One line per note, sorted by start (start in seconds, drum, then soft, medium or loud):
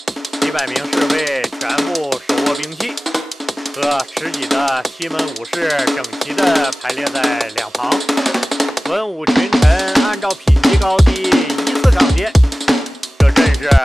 0.08 kick loud
0.08 closed hi-hat medium
0.08 ride medium
0.08 tambourine soft
0.16 snare soft
0.25 closed hi-hat medium
0.25 ride medium
0.25 tambourine soft
0.33 snare medium
0.33 tambourine medium
0.42 kick loud
0.42 snare loud
0.42 closed hi-hat medium
0.42 ride medium
0.42 tambourine soft
0.59 closed hi-hat loud
0.59 ride medium
0.67 snare soft
0.67 tambourine soft
0.76 kick loud
0.76 closed hi-hat medium
0.76 ride medium
0.76 tambourine medium
0.84 snare soft
0.93 snare medium
0.93 closed hi-hat medium
0.93 ride medium
0.97 snare medium
0.97 ride medium
1.01 snare loud
1.01 ride medium
1.10 kick medium
1.10 snare loud
1.10 closed hi-hat medium
1.10 ride medium
1.10 tambourine soft
1.18 tambourine medium
1.27 closed hi-hat loud
1.27 ride medium
1.35 tambourine soft
1.44 kick loud
1.44 closed hi-hat medium
1.44 ride medium
1.44 tambourine soft
1.53 snare soft
1.61 snare soft
1.61 closed hi-hat medium
1.61 ride medium
1.61 tambourine soft
1.70 snare soft
1.70 tambourine medium
1.78 kick loud
1.78 snare loud
1.78 closed hi-hat medium
1.78 ride medium
1.78 tambourine soft
1.87 snare medium
1.95 closed hi-hat medium
1.95 ride medium
2.04 tambourine soft
2.12 kick loud
2.12 closed hi-hat medium
2.12 ride medium
2.12 tambourine soft
2.29 snare loud
2.29 closed hi-hat medium
2.29 ride medium
2.38 snare loud
2.38 ride medium
2.46 kick loud
2.46 snare loud
2.46 closed hi-hat medium
2.46 ride medium
2.46 tambourine soft
2.55 tambourine medium
2.63 closed hi-hat medium
2.63 ride medium
2.72 tambourine soft
2.80 kick loud
2.80 closed hi-hat medium
2.80 ride medium
2.80 tambourine soft
2.89 snare soft
2.97 closed hi-hat medium
2.97 ride medium
2.97 tambourine soft
3.06 snare medium
3.06 tambourine medium
3.14 kick loud
3.14 snare loud
3.14 closed hi-hat medium
3.14 ride medium
3.14 tambourine soft
3.32 closed hi-hat medium
3.32 ride medium
3.40 snare soft
3.40 tambourine soft
3.49 kick loud
3.49 closed hi-hat medium
3.49 ride medium
3.49 tambourine soft
3.57 snare soft
3.66 snare soft
3.66 closed hi-hat medium
3.66 ride medium
3.74 ride medium
3.83 kick loud
3.83 snare soft
3.83 closed hi-hat medium
3.83 tambourine soft
3.91 snare soft
3.91 ride medium
3.91 tambourine medium
4.00 closed hi-hat medium
4.00 ride medium
4.08 tambourine soft
4.17 kick loud
4.17 closed hi-hat medium
4.17 ride medium
4.17 tambourine soft
4.25 snare soft
4.34 snare soft
4.34 closed hi-hat medium
4.34 ride medium
4.34 tambourine soft
4.42 snare soft
4.42 tambourine medium
4.51 kick loud
4.51 snare loud
4.51 closed hi-hat medium
4.51 ride medium
4.51 tambourine soft
4.59 snare medium
4.68 closed hi-hat medium
4.68 ride medium
4.76 tambourine soft
4.85 kick loud
4.85 closed hi-hat medium
4.85 ride medium
4.85 tambourine medium
5.02 closed hi-hat medium
5.02 ride medium
5.11 snare soft
5.19 kick loud
5.19 snare loud
5.19 closed hi-hat medium
5.19 ride medium
5.19 tambourine soft
5.28 tambourine medium
5.36 closed hi-hat medium
5.45 tambourine soft
5.53 kick loud
5.53 closed hi-hat medium
5.53 ride medium
5.53 tambourine soft
5.62 snare soft
5.70 closed hi-hat medium
5.70 ride medium
5.70 tambourine soft
5.79 snare medium
5.79 tambourine medium
5.87 kick loud
5.87 snare loud
5.87 closed hi-hat medium
5.87 ride medium
5.87 tambourine soft
6.04 closed hi-hat medium
6.04 ride medium
6.13 snare soft
6.13 tambourine soft
6.21 kick loud
6.21 closed hi-hat medium
6.21 ride medium
6.21 tambourine medium
6.30 snare soft
6.38 snare medium
6.38 closed hi-hat medium
6.38 ride medium
6.43 snare loud
6.43 ride medium
6.47 snare loud
6.47 ride medium
6.55 kick loud
6.55 snare loud
6.55 closed hi-hat medium
6.55 ride loud
6.55 tambourine soft
6.64 tambourine medium
6.72 closed hi-hat medium
6.72 ride medium
6.81 tambourine soft
6.90 kick loud
6.90 closed hi-hat medium
6.90 ride medium
6.90 tambourine soft
6.98 snare soft
7.07 kick loud
7.07 snare soft
7.07 closed hi-hat medium
7.07 ride medium
7.07 tambourine soft
7.15 snare soft
7.15 tambourine medium
7.24 kick loud
7.24 snare loud
7.24 closed hi-hat medium
7.24 ride medium
7.24 tambourine medium
7.32 snare medium
7.41 kick loud
7.41 closed hi-hat medium
7.41 ride medium
7.49 tambourine soft
7.58 kick loud
7.58 closed hi-hat medium
7.58 ride medium
7.58 tambourine medium
7.75 kick loud
7.75 closed hi-hat medium
7.75 ride medium
7.83 snare soft
7.92 kick loud
7.92 snare loud
7.92 closed hi-hat medium
7.92 ride medium
7.92 tambourine soft
8.00 tambourine medium
8.09 kick loud
8.09 snare loud
8.09 closed hi-hat medium
8.09 ride medium
8.17 snare loud
8.17 ride medium
8.17 tambourine soft
8.26 kick loud
8.26 snare loud
8.26 closed hi-hat medium
8.26 ride medium
8.26 tambourine medium
8.34 kick loud
8.34 snare loud
8.34 ride medium
8.43 kick loud
8.43 closed hi-hat medium
8.43 ride medium
8.43 tambourine soft
8.51 kick medium
8.51 snare medium
8.51 tambourine medium
8.60 kick loud
8.60 snare loud
8.60 closed hi-hat medium
8.60 ride medium
8.60 tambourine medium
8.69 kick loud
8.77 kick loud
8.77 closed hi-hat loud
8.77 ride medium
8.86 kick medium
8.86 snare soft
8.86 tambourine soft
9.28 snare medium
9.37 snare medium
9.54 snare medium
9.62 kick loud
9.62 closed hi-hat loud
9.62 crash loud
9.62 ride medium
9.62 tambourine medium
9.71 snare soft
9.79 snare soft
9.79 closed hi-hat medium
9.79 ride medium
9.79 tambourine soft
9.88 snare soft
9.88 tambourine medium
9.96 snare loud
9.96 closed hi-hat loud
9.96 ride medium
9.96 tambourine medium
10.05 snare medium
10.05 closed hi-hat soft
10.13 closed hi-hat medium
10.13 ride medium
10.22 tambourine soft
10.30 closed hi-hat loud
10.30 ride medium
10.30 tambourine medium
10.47 kick loud
10.47 closed hi-hat medium
10.47 ride medium
10.56 snare soft
10.65 snare loud
10.65 closed hi-hat loud
10.65 ride medium
10.65 tambourine medium
10.73 kick medium
10.73 closed hi-hat soft
10.73 tambourine medium
10.82 closed hi-hat medium
10.82 ride medium
10.90 tambourine soft
10.99 kick loud
10.99 closed hi-hat loud
10.99 ride medium
10.99 tambourine medium
11.07 snare soft
11.16 closed hi-hat medium
11.16 ride medium
11.16 tambourine soft
11.24 snare medium
11.24 tambourine medium
11.33 snare loud
11.33 closed hi-hat loud
11.33 ride medium
11.41 closed hi-hat soft
11.50 snare loud
11.50 open hi-hat medium
11.50 ride medium
11.58 snare loud
11.58 ride medium
11.58 tambourine soft
11.67 snare loud
11.67 closed hi-hat loud
11.67 ride medium
11.67 tambourine medium
11.75 snare loud
11.75 ride medium
11.84 kick loud
11.84 closed hi-hat medium
11.84 open hi-hat medium
11.92 snare soft
11.92 closed hi-hat soft
12.01 snare loud
12.01 closed hi-hat loud
12.01 tambourine medium
12.09 kick medium
12.09 closed hi-hat soft
12.09 tambourine medium
12.18 closed hi-hat medium
12.18 ride medium
12.26 tambourine soft
12.35 kick loud
12.35 closed hi-hat medium
12.35 ride medium
12.35 tambourine soft
12.44 snare soft
12.52 snare soft
12.52 closed hi-hat medium
12.52 ride medium
12.52 tambourine soft
12.61 snare soft
12.61 tambourine medium
12.69 snare loud
12.69 closed hi-hat loud
12.69 ride medium
12.69 tambourine soft
12.78 snare medium
12.78 closed hi-hat soft
12.86 closed hi-hat medium
12.86 ride medium
12.95 tambourine soft
13.03 closed hi-hat loud
13.03 ride medium
13.03 tambourine soft
13.20 kick loud
13.20 closed hi-hat medium
13.20 ride medium
13.29 snare soft
13.37 snare loud
13.37 closed hi-hat medium
13.37 ride medium
13.37 tambourine soft
13.46 kick medium
13.46 closed hi-hat soft
13.46 tambourine medium
13.54 closed hi-hat medium
13.54 ride medium
13.63 tambourine soft
13.71 kick loud
13.71 closed hi-hat medium
13.71 ride medium
13.71 tambourine soft